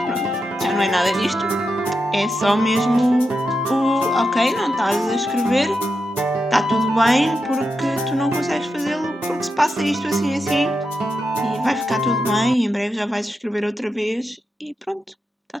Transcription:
Already playing: F3 C4 A4 F5 G5
0.04 E5 G5
0.16 F5, shaker
0.25 C4 E5
0.33 D5, shaker
0.40 C5 F5
0.51 B4
0.58 F3 A4 G5, shaker
0.69 B4
0.78 C5, shaker
0.88 A4, shaker
0.95 B4 B5
1.05 C5, shaker
1.12 G2 D5 D6, shaker
1.22 D4, shaker
1.29 E6
1.33 E4
1.41 F4
1.50 G2 G4, shaker
1.59 F4
1.67 G4 D6
1.78 F4
1.84 D3 A5, shaker
2.21 C6
2.31 shaker
2.39 A3 D6
2.49 shaker
2.56 B4 C6
2.75 D3 D6, shaker
2.94 C4, shaker
3.03 shaker
3.12 A4
3.20 shaker
3.30 C3 B5, shaker
3.38 shaker
3.45 E4 C6
3.65 C3 D6, shaker
3.81 C6
4.01 F3 C5, shaker
4.19 A4
4.47 shaker
4.51 B5
4.56 C4, shaker
4.73 D5
4.88 F3 A5, shaker
5.02 shaker
5.07 G4 G5
5.27 E5, shaker
5.37 shaker
5.45 G2, shaker
5.62 B4 B5
5.73 shaker
5.81 G2, shaker
6.15 D3 A4 D5, shaker
6.35 G4
6.53 B5
6.70 A3
6.80 shaker
6.88 B4 A5
7.05 D3, shaker
7.23 C4 A5, shaker
7.35 shaker
7.42 A4 G5
7.53 shaker
7.60 C3 F5, shaker
7.71 shaker
7.80 E4 E5
7.96 C3 G5, shaker
8.14 G5
8.31 F3 C5 F5, shaker
8.51 B4
8.79 shaker
8.86 C4
9.04 D5
9.22 F3, shaker
9.40 G4, shaker
9.50 shaker
9.58 E5
9.68 shaker
9.76 G2, shaker
9.86 shaker
9.94 B4
10.12 G2, shaker
10.46 D3 A4 D5, shaker
10.65 G4
10.83 B5
10.91 shaker
11.00 A3
11.10 shaker
11.18 B4 A5
11.36 D3, shaker
11.54 A5, shaker
11.63 shaker
11.72 A4 G5
11.81 shaker
11.90 C3 C6, shaker
11.99 shaker
12.07 E4
12.25 C3 C6, shaker
12.39 C6
12.44 B5

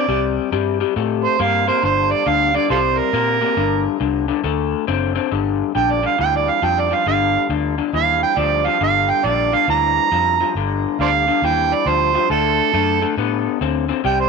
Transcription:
Already playing: D5
0.08 C2 C3 G3
0.52 G2 C3 G3
0.80 C3 G3
0.96 A2 C3 A3
1.25 C5
1.39 G2 C3 A#3 F5
1.67 C3 A#3 C5
1.82 G1 G2 D3 C5
2.11 D5
2.26 D2 G2 D3 F5
2.54 G2 D3 D5
2.69 C2 C3 G3 F4 A4 C5
2.99 A#4
3.13 A#2 C3 A#3
3.41 C3 A#3
3.56 G1 G2 D3
4.00 C2 G2 D3
4.28 G2 D3
4.44 D2 D3 A3
4.87 F#1 D3 C4
5.15 D3 C4
5.31 G1 G2 D3
5.75 A#1 G2 D3 G5
5.91 D5
6.03 G2 D3 F5
6.18 D2 G2 E3 G5
6.36 D5
6.49 F5
6.62 F2 G2 F3 G5
6.79 D5
6.90 G2 F3 F5
7.06 G1 G2 D3 F5
7.49 D2 G2 D3
7.78 G2 D3
7.93 D#2 G2 E3 F5
8.23 G5
8.37 D2 G2 F3 D5
8.65 G2 F3 F5
8.81 G1 G2 D3 F5
9.10 G5
9.24 A#1 G2 D3 D5
9.52 G2 D3 F5
9.68 D2 G2 E3 A#5
10.12 F2 G2 F3
10.40 G2 F3
10.55 G1 G2 D3
10.99 D2 G2 D3 C5 D5 F5
11.28 G2 D3
11.42 D#2 G2 E3 G5
11.74 D5
11.86 D2 G2 F3 C5
12.15 G2 F3
12.30 D2 D3 A3 A4
12.73 F#2 D3 A3
13.02 D3 A3
13.17 A2 D3 B3
13.61 D2 D3 C4
13.89 D3 C4
14.04 C2 C3 G3 G5
14.20 C5

